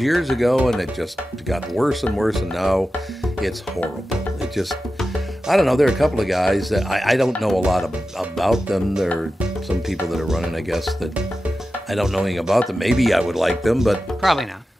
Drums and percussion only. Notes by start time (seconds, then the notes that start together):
0.01 djembe tone
0.15 cowbell, djembe slap
0.29 bombo rim, djembe tone
0.43 bombo rim, high conga, djembe tone
0.58 bombo rim, bombo low, cowbell, djembe slap, high conga, low conga, djembe bass
0.73 bombo rim, djembe slap
0.88 cowbell, djembe slap, djembe tone, high conga
1.03 djembe slap
1.18 bombo rim, cowbell, djembe slap, high conga
1.33 djembe slap, djembe tone, high conga
1.47 bombo low, high conga, djembe bass, low conga
1.61 bombo rim, cowbell, djembe slap
1.76 high conga, djembe tone
1.91 cowbell, djembe tone
2.06 bombo rim, djembe bass
2.20 bombo rim, high conga, djembe tone
2.34 bombo low, cowbell, djembe tone, low conga, djembe bass
2.51 bombo rim, djembe slap
2.65 cowbell, djembe tone
2.94 bombo rim, cowbell, high conga, djembe tone
3.09 high conga
3.23 bombo low, djembe tone, djembe bass, low conga
3.37 bombo rim, cowbell, djembe slap, djembe tone
3.52 djembe tone, high conga
3.67 bombo rim, cowbell, djembe slap, low conga
3.83 bombo rim, high conga
3.96 djembe tone, high conga
4.11 bombo rim, bombo low, cowbell, djembe slap, high conga, djembe bass, low conga, shekere
4.26 bombo rim, djembe slap, djembe bass, shekere
4.41 cowbell, djembe slap, djembe tone, high conga, shekere
4.56 djembe slap, shekere
4.71 bombo rim, cowbell, djembe tone, high conga
4.85 djembe slap, djembe tone, high conga
4.99 bombo low, djembe slap, high conga, djembe bass, low conga, shekere
5.15 bombo rim, cowbell, djembe slap, djembe bass
5.28 djembe tone, high conga
5.44 cowbell, shekere
5.58 bombo rim, djembe tone
5.73 bombo rim, djembe tone, high conga
5.87 bombo rim, bombo low, cowbell, djembe slap, high conga, low conga, djembe bass, shekere
6.03 bombo rim, djembe slap, djembe bass, shekere
6.17 cowbell, djembe slap, djembe tone, high conga, shekere
6.32 djembe slap, shekere
6.47 bombo rim, cowbell, djembe tone, high conga
6.61 djembe slap, djembe tone, high conga
6.75 bombo low, high conga, djembe bass, low conga, shekere
6.91 bombo rim, cowbell, djembe slap
7.05 djembe tone, high conga
7.21 cowbell, shekere
7.35 bombo rim
7.49 bombo rim, djembe slap, high conga, djembe tone
7.63 bombo rim, bombo low, cowbell, djembe slap, high conga, low conga, djembe bass, shekere
7.79 bombo rim, djembe slap, shekere
7.92 cowbell, djembe slap, high conga, djembe tone, shekere
8.08 djembe slap, shekere
8.22 cowbell, high conga
8.37 djembe slap, high conga, djembe tone
8.51 bombo low, djembe slap, high conga, djembe bass, low conga, shekere
8.66 cowbell, djembe slap
8.81 djembe tone, high conga
8.96 cowbell, shekere
9.11 bombo rim
9.26 bombo rim, high conga
9.40 bombo rim, bombo low, cowbell, high conga, djembe bass, low conga, shekere
9.55 djembe slap, djembe tone, shekere
9.69 bombo rim, cowbell, high conga, djembe tone, djembe bass, shekere
9.85 djembe tone, shekere
10.00 bombo rim, cowbell, shekere
10.13 high conga, djembe tone, shekere
10.28 bombo rim, bombo low, low conga, djembe bass, shekere
10.44 bombo rim, cowbell, djembe slap, djembe tone
10.58 djembe slap, high conga, djembe tone
10.72 bombo rim, cowbell, djembe slap, djembe tone, shekere
10.87 bombo rim, djembe bass, shekere
11.01 bombo rim, djembe tone, high conga
11.03 djembe tone
11.16 bombo rim, bombo low, cowbell, high conga, low conga, djembe bass, shekere
11.31 bombo rim, djembe slap, djembe tone, shekere
11.45 cowbell, djembe slap, high conga, djembe tone, djembe bass, shekere
11.60 djembe slap, djembe tone, shekere
11.74 bombo rim, cowbell, high conga
11.88 djembe slap, high conga, djembe tone
12.03 bombo low, high conga, djembe bass, low conga, shekere
12.18 bombo rim, cowbell, djembe slap
12.33 djembe tone, high conga
12.47 cowbell, shekere
12.62 bombo rim
12.76 bombo rim, djembe tone, high conga
12.90 bombo rim, bombo low, cowbell, high conga, djembe tone, djembe bass, low conga, shekere
13.05 bombo rim, djembe slap, djembe tone, shekere
13.20 cowbell, djembe slap, djembe tone, high conga, shekere
13.35 djembe slap, shekere
13.49 bombo rim, cowbell, high conga, djembe tone
13.64 djembe slap, djembe tone, high conga
13.79 bombo low, high conga, djembe bass, low conga, shekere
13.94 bombo rim, cowbell, djembe slap
14.08 djembe tone, high conga
14.09 djembe tone
14.23 cowbell, djembe tone, shekere
14.38 bombo rim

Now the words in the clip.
years ago, and it just got worse and worse, and now it's horrible. It just, I don't know. There are a couple of guys that I, I don't know a lot of, about them. There are some people that are running, I guess, that I don't know anything about them. Maybe I would like them, but Probably not.